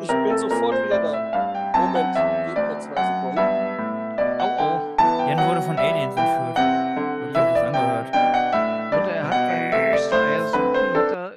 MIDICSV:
0, 0, Header, 1, 2, 480
1, 0, Start_track
1, 0, Key_signature, 1, "major"
1, 0, Tempo, 817439
1, 1028, Time_signature, 4, 2, 24, 8
1, 2460, Tempo, 790514
1, 5340, Tempo, 816327
1, 6639, End_track
2, 0, Start_track
2, 0, Title_t, "Grand piano"
2, 0, Program_c, 0, 0
2, 52, Note_on_c, 0, 70, 53
2, 57, Note_on_c, 0, 60, 29
2, 58, Note_on_c, 0, 48, 40
2, 177, Note_on_c, 0, 69, 43
2, 178, Note_off_c, 0, 70, 0
2, 252, Note_off_c, 0, 48, 0
2, 297, Note_on_c, 0, 70, 47
2, 300, Note_off_c, 0, 69, 0
2, 301, Note_on_c, 0, 46, 39
2, 420, Note_off_c, 0, 70, 0
2, 421, Note_on_c, 0, 72, 52
2, 494, Note_off_c, 0, 46, 0
2, 536, Note_on_c, 0, 74, 48
2, 542, Note_off_c, 0, 72, 0
2, 542, Note_on_c, 0, 45, 34
2, 660, Note_off_c, 0, 74, 0
2, 665, Note_on_c, 0, 76, 46
2, 736, Note_off_c, 0, 45, 0
2, 780, Note_on_c, 0, 77, 47
2, 786, Note_off_c, 0, 76, 0
2, 787, Note_on_c, 0, 43, 36
2, 905, Note_off_c, 0, 77, 0
2, 907, Note_on_c, 0, 79, 46
2, 981, Note_off_c, 0, 43, 0
2, 1003, Note_off_c, 0, 60, 0
2, 1021, Note_on_c, 0, 81, 69
2, 1025, Note_on_c, 0, 42, 50
2, 1025, Note_on_c, 0, 60, 37
2, 1028, Note_off_c, 0, 79, 0
2, 1145, Note_off_c, 0, 81, 0
2, 1146, Note_on_c, 0, 78, 56
2, 1219, Note_off_c, 0, 42, 0
2, 1265, Note_on_c, 0, 76, 61
2, 1268, Note_off_c, 0, 78, 0
2, 1270, Note_on_c, 0, 40, 44
2, 1461, Note_off_c, 0, 40, 0
2, 1482, Note_off_c, 0, 76, 0
2, 1503, Note_on_c, 0, 74, 57
2, 1508, Note_on_c, 0, 38, 39
2, 1647, Note_off_c, 0, 74, 0
2, 1698, Note_off_c, 0, 38, 0
2, 1741, Note_on_c, 0, 78, 64
2, 1744, Note_on_c, 0, 42, 46
2, 1935, Note_off_c, 0, 42, 0
2, 1959, Note_off_c, 0, 60, 0
2, 1976, Note_on_c, 0, 76, 65
2, 1982, Note_off_c, 0, 78, 0
2, 1982, Note_on_c, 0, 43, 49
2, 1982, Note_on_c, 0, 59, 32
2, 2174, Note_off_c, 0, 43, 0
2, 2221, Note_on_c, 0, 45, 42
2, 2412, Note_off_c, 0, 45, 0
2, 2454, Note_on_c, 0, 74, 55
2, 2456, Note_off_c, 0, 76, 0
2, 2458, Note_on_c, 0, 47, 44
2, 2580, Note_off_c, 0, 74, 0
2, 2586, Note_on_c, 0, 78, 58
2, 2655, Note_off_c, 0, 47, 0
2, 2698, Note_on_c, 0, 79, 57
2, 2706, Note_on_c, 0, 50, 42
2, 2707, Note_off_c, 0, 78, 0
2, 2846, Note_off_c, 0, 79, 0
2, 2900, Note_off_c, 0, 50, 0
2, 2924, Note_off_c, 0, 59, 0
2, 2943, Note_on_c, 0, 81, 84
2, 2946, Note_on_c, 0, 52, 48
2, 2947, Note_on_c, 0, 59, 38
2, 3067, Note_off_c, 0, 81, 0
2, 3069, Note_on_c, 0, 79, 57
2, 3140, Note_off_c, 0, 52, 0
2, 3182, Note_on_c, 0, 78, 67
2, 3187, Note_on_c, 0, 54, 42
2, 3190, Note_off_c, 0, 79, 0
2, 3380, Note_off_c, 0, 54, 0
2, 3421, Note_on_c, 0, 76, 64
2, 3426, Note_off_c, 0, 78, 0
2, 3428, Note_on_c, 0, 55, 45
2, 3567, Note_off_c, 0, 76, 0
2, 3620, Note_off_c, 0, 55, 0
2, 3661, Note_on_c, 0, 79, 77
2, 3667, Note_on_c, 0, 52, 51
2, 3858, Note_off_c, 0, 52, 0
2, 3882, Note_off_c, 0, 59, 0
2, 3900, Note_on_c, 0, 78, 80
2, 3903, Note_off_c, 0, 79, 0
2, 3906, Note_on_c, 0, 48, 56
2, 3907, Note_on_c, 0, 60, 39
2, 4097, Note_off_c, 0, 48, 0
2, 4145, Note_on_c, 0, 50, 52
2, 4336, Note_off_c, 0, 50, 0
2, 4377, Note_on_c, 0, 76, 70
2, 4380, Note_off_c, 0, 78, 0
2, 4382, Note_on_c, 0, 52, 46
2, 4500, Note_off_c, 0, 76, 0
2, 4502, Note_on_c, 0, 74, 61
2, 4573, Note_off_c, 0, 52, 0
2, 4614, Note_on_c, 0, 79, 72
2, 4620, Note_on_c, 0, 48, 50
2, 4621, Note_off_c, 0, 74, 0
2, 4758, Note_off_c, 0, 79, 0
2, 4810, Note_off_c, 0, 48, 0
2, 4835, Note_off_c, 0, 60, 0
2, 4854, Note_on_c, 0, 79, 86
2, 4859, Note_on_c, 0, 47, 53
2, 4859, Note_on_c, 0, 62, 41
2, 4975, Note_off_c, 0, 79, 0
2, 4978, Note_on_c, 0, 78, 69
2, 5050, Note_off_c, 0, 47, 0
2, 5093, Note_on_c, 0, 76, 68
2, 5098, Note_off_c, 0, 78, 0
2, 5100, Note_on_c, 0, 45, 47
2, 5292, Note_off_c, 0, 45, 0
2, 5312, Note_off_c, 0, 76, 0
2, 5333, Note_on_c, 0, 74, 67
2, 5339, Note_on_c, 0, 43, 47
2, 5527, Note_off_c, 0, 43, 0
2, 5547, Note_off_c, 0, 74, 0
2, 5566, Note_on_c, 0, 78, 74
2, 5573, Note_on_c, 0, 47, 57
2, 5763, Note_off_c, 0, 47, 0
2, 5787, Note_off_c, 0, 62, 0
2, 5803, Note_on_c, 0, 76, 71
2, 5807, Note_off_c, 0, 78, 0
2, 5807, Note_on_c, 0, 57, 37
2, 5808, Note_on_c, 0, 48, 51
2, 5926, Note_off_c, 0, 76, 0
2, 5926, Note_on_c, 0, 74, 63
2, 6001, Note_off_c, 0, 48, 0
2, 6037, Note_on_c, 0, 72, 71
2, 6043, Note_on_c, 0, 45, 48
2, 6048, Note_off_c, 0, 74, 0
2, 6240, Note_off_c, 0, 45, 0
2, 6262, Note_off_c, 0, 72, 0
2, 6267, Note_off_c, 0, 57, 0
2, 6281, Note_on_c, 0, 71, 64
2, 6285, Note_on_c, 0, 60, 29
2, 6286, Note_on_c, 0, 50, 43
2, 6405, Note_on_c, 0, 72, 62
2, 6408, Note_off_c, 0, 71, 0
2, 6484, Note_off_c, 0, 50, 0
2, 6525, Note_on_c, 0, 69, 60
2, 6531, Note_on_c, 0, 62, 49
2, 6532, Note_off_c, 0, 72, 0
2, 6639, Note_off_c, 0, 60, 0
2, 6639, Note_off_c, 0, 62, 0
2, 6639, Note_off_c, 0, 69, 0
2, 6639, End_track
0, 0, End_of_file